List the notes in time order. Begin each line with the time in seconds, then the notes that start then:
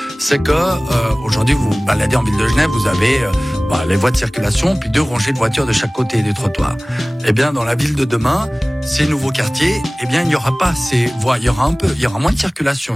Already playing: A3 D4 E4 G4
0.09 snare, closed hi-hat
0.28 A3 D4 E4 G4, closed hi-hat
0.39 E2
0.48 C2 B3 C4 E4 G4 B5, kick, closed hi-hat, shaker
0.68 C2 A5, closed hi-hat
0.90 C2 E4 B5, snare, closed hi-hat
0.99 C3
1.11 kick, closed hi-hat
1.30 C2 C4 A5, closed hi-hat, shaker
1.40 C3
1.51 D4, kick, closed hi-hat
1.60 G2
1.71 G5, snare, closed hi-hat, shaker
1.90 D2 C4 A5, closed hi-hat, shaker
2.11 C2 B5, closed hi-hat
2.33 G4 C6, closed hi-hat
2.41 C2
2.50 G1 C4 D4 F4 A4, kick, closed hi-hat, shaker
2.72 G4, closed hi-hat, shaker
2.93 F4 A4, snare, closed hi-hat
3.12 C2 B4, closed hi-hat, shaker
3.32 D2 C4 C5, kick, closed hi-hat, shaker
3.52 G1 D4, closed hi-hat, shaker
3.73 snare, closed hi-hat, shaker
3.94 C4, closed hi-hat, shaker
4.14 kick, closed hi-hat
4.34 G4 D5, closed hi-hat
4.44 B1
4.54 C2 C4 E5, kick, closed hi-hat
4.75 closed hi-hat
4.85 C2
4.95 E2 D4, snare, closed hi-hat
5.15 G2 A5, closed hi-hat
5.26 C3
5.36 C4 G5, closed hi-hat
5.56 C2 D4 A5, closed hi-hat
5.77 G5, snare, closed hi-hat
5.97 C4, closed hi-hat
6.18 C3, closed hi-hat
6.38 C3 G4 D5, closed hi-hat
6.58 B1 D4, kick, closed hi-hat
6.79 closed hi-hat
6.89 B2
6.99 E4, snare, closed hi-hat
7.20 closed hi-hat
7.40 D4, closed hi-hat
7.59 E4, closed hi-hat
7.80 D2, snare, closed hi-hat
8.00 D4, closed hi-hat
8.21 D2, closed hi-hat
8.34 E5
8.41 G4 D5, closed hi-hat
8.51 B1
8.61 C2 C4, kick, closed hi-hat
8.82 closed hi-hat
8.91 C2
9.01 E2 D4, snare, closed hi-hat
9.22 G2 E5, closed hi-hat
9.31 C3
9.43 C4 A5, closed hi-hat
9.62 C2 D4, closed hi-hat
9.84 G5, snare, closed hi-hat
10.04 C4, closed hi-hat
10.24 C3, closed hi-hat
10.45 C3 G4 C6, closed hi-hat
10.65 B1 D4 A5, kick, closed hi-hat
10.86 G5, closed hi-hat
10.95 B2
11.06 E4, snare, closed hi-hat
11.26 closed hi-hat
11.46 D4, kick, closed hi-hat
11.67 E4, kick, closed hi-hat
11.86 D2, snare, closed hi-hat
12.07 D4, closed hi-hat
12.28 D2, kick, closed hi-hat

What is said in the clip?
c'est que euh, aujourd'hui vous baladez en ville de Genève, vous avez euh, bah, les voies de circulation, puis deux rangées de voitures de chaque côté des trottoirs. Eh bien, dans la ville de demain, ces nouveaux quartiers, eh bien, il n'y aura pas ces voies. Il y aura un peu, il y aura moins de circulation.